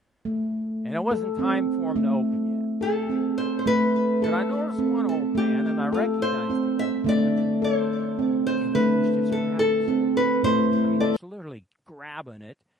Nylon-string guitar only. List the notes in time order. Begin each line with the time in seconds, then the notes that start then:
2.82 A4
3.38 C5
3.59 C5
3.67 B4
4.24 A4
5.09 A4
5.37 G4
5.94 F4
6.22 C5
6.79 E5
7.09 D5
7.64 C5
8.47 C5
8.75 B4
9.32 A4
9.59 A4
10.17 B4
10.44 C5
11.00 D5